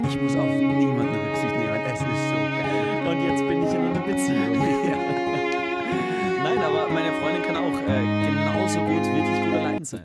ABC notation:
X:1
M:6/8
L:1/8
Q:3/8=61
K:Db
V:1 name="Cello"
D3 E3 | E3 D2 C | D3 F3 | G3 E2 D |
E3 F3 |]
V:2 name="Steel-string acoustic guitar"
D, E A D A E | D, E A2 A E | G, G A D A2 | G, G A D A G |
A,, E A C A E |]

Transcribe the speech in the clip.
Ich muss auf niemanden Rücksicht nehmen. Es ist so geil. und jetzt bin ich in einer Beziehung. Ja. Nein, aber meine Freundin kann auch äh, genauso gut, wirklich gut allein sein.